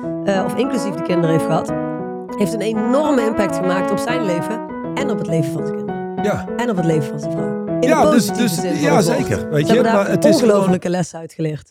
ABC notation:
X:1
M:4/4
L:1/8
Q:1/4=200
K:E
V:1 name="Grand piano"
[E,Ee]2 [G,Gg]2 [Eee'] [B,Bb]2 [E,Ee]- | [E,Ee] [A,Aa]2 [D,Dd]2 [F,Ff]2 [B,Bb] | [E,Ee]2 [G,Gg]2 [Eee'] [B,Bb]2 [E,Ee]- | [E,Ee] [A,Aa]2 [D,Dd]2 [F,Ff]2 [B,Bb] |
[E,Ee] [G,GB]2 [E,Ee]2 [G,GB]2 [F,Ff]- | [F,Ff] [F,Ff]2 [A,AB]2 [F,Ff] [A,AB]2 | [E,Ee] [G,GB]2 [E,Ee]2 [G,GB]2 [F,Ff]- | [F,Ff] [F,Ff]2 [A,AB]2 [F,Ff] [A,AB]2 |
[E,Ee] [G,GB]2 [E,Ee]2 [G,GB]2 [F,Ff] |]
V:2 name="Trombone"
z2 B,2 C2 E E | C3 B,4 z | z2 B,2 C C E C | C3 E D3 z |
z8 | z8 | z8 | z8 |
z8 |]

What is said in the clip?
eh, of inclusief de kinderen heeft gehad. Heeft een enorme impact gemaakt op zijn leven. En op het leven van zijn kinderen. Ja, En op het leven van zijn vrouw. In ja de dus, positieve dus, ja zeker. Weet je, maar het is ongelofelijke lessen uitgeleerd.